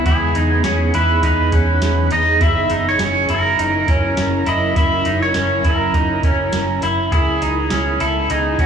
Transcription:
Already playing: B3
0.05 E2 E3 D#4 E4 G#4, kick, closed hi-hat
0.35 E2 D#4, closed hi-hat
0.64 E2 C#4, snare, closed hi-hat
0.94 E2 E4 B4, closed hi-hat
1.23 E2 D#4 B4, kick, closed hi-hat
1.52 E2 C#4, kick, closed hi-hat
1.82 E2, snare, closed hi-hat
2.11 E2 D#4 D#5, closed hi-hat
2.41 F#1 F#3 C#4 E4 A#4 E5, kick, closed hi-hat
2.70 F#1 D#4, closed hi-hat
2.89 C#5
2.99 F#1 C#4 C#5, snare, closed hi-hat
3.29 F#1 E4 A#4, closed hi-hat
3.59 F#1 D#4, closed hi-hat
3.88 F#1 C#4, kick, closed hi-hat
4.17 F#1, snare, closed hi-hat
4.46 F#1 E4 D#5, closed hi-hat
4.76 F#1 E4 E5, kick, closed hi-hat
5.05 F#1 D#4, closed hi-hat
5.22 C#5
5.34 F#1 C#4 C#5, snare, closed hi-hat
5.64 F#1 E4 A#4, kick, closed hi-hat
5.94 F#1 D#4, kick, closed hi-hat
6.23 F#1 C#4, kick, closed hi-hat
6.53 F#1, snare, closed hi-hat
6.82 F#1 E4, closed hi-hat
7.11 C#2 C#3 G#3 B3 E4 G#4, kick, closed hi-hat
7.42 C#2 D#4, closed hi-hat
7.70 C#2 C#4, snare, closed hi-hat
8.00 C#2 E4 A4, closed hi-hat
8.30 C#2 D#4 G#4, closed hi-hat
8.59 C#2 C#4 F#4, kick, closed hi-hat

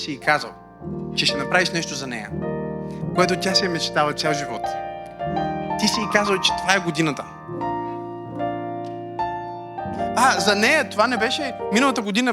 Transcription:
Already playing: A#1 F3 G3 C4 D4 G4 A4 A#4 C5
0.21 F5 G5
0.27 C6 D6
0.80 D#2 F3
0.86 G3 A#3
0.92 F4
1.29 A#4 D5
2.28 D#2 F3
2.34 G3 A#3
2.41 F4 A#4 D#5
3.02 A#1 F3
3.08 G#3 C4
3.15 F4 D5 F5
3.51 A#4 D5
4.25 D5 F5
4.64 D#5 G5
5.19 D#2 D5 F5
5.26 F3 G3
5.32 D#4 F4
5.36 D#5 G5
5.70 F5 A5
5.82 A#5
5.94 C6
6.02 D6
6.10 D#6
6.18 D6
6.26 C6
6.37 A#5
6.49 F5 A5
7.48 A#2 F3
7.54 C4 D4
7.59 F4 F5 A#5
8.25 A#2 F3
8.32 C4 D4
8.37 F4 D5 F5
9.19 F5 A5
9.78 D#5 G5
9.85 G2 F3
9.91 A#3 D4
9.97 G4 D5 F5
10.37 D5 G5
11.17 D#5 G5
11.39 D5 F5
11.59 G4 A#4

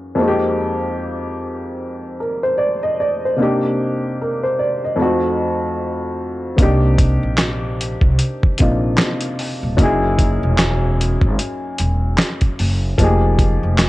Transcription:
Already playing: F#2 E3 A#3 C#4 D#4 G#4
0.15 F2 G#3 A#3 C4
0.20 D#4 F#4
0.28 G4
2.20 A#4
2.43 C5
2.58 D5
2.83 D#5
3.00 D5
3.25 C5
3.36 C3 A#3 D4
3.41 D#4 G4
4.22 A#4
4.43 C5
4.59 D5
4.85 D#5
4.96 F2 A3 C4
5.01 D#4 F#4
6.56 C2 C3 A#3 D4, kick, closed hi-hat
6.61 D#4 G4
6.98 kick, closed hi-hat
7.23 A#1
7.38 snare, clap, closed hi-hat
7.81 closed hi-hat
8.01 C2, kick
8.19 closed hi-hat
8.43 kick
8.58 A#1 C3 A#3 D4 D#4, kick, closed hi-hat
8.62 F4
8.98 snare, clap, closed hi-hat
9.21 closed hi-hat
9.39 open hi-hat
9.63 D#1
9.77 F#1 F#2 A#3 D#4, kick, closed hi-hat
9.82 E4 G#4
10.19 kick, closed hi-hat
10.43 E1
10.58 snare, clap, closed hi-hat
11.01 closed hi-hat
11.21 G#1, kick
11.39 closed hi-hat
11.78 E1, closed hi-hat
12.18 snare, clap, closed hi-hat
12.41 kick, closed hi-hat
12.59 F#1, open hi-hat
12.98 F1 F3 A#3 D#4, kick, closed hi-hat
13.02 G4 G#4
13.39 kick, closed hi-hat
13.63 F1
13.78 snare, clap, closed hi-hat

